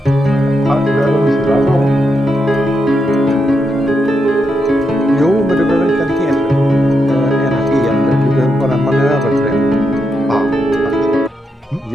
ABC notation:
X:1
M:4/4
L:1/8
Q:1/4=149
K:C#m
V:1 name="Harp"
C, G,2 E G E C G, | C, G,2 E G E C G, | A, C2 G A G E C | A, C2 G A G E C |
C, G,2 E G E C G, | C, G,2 E G E C G, | A, C2 G A G E C |]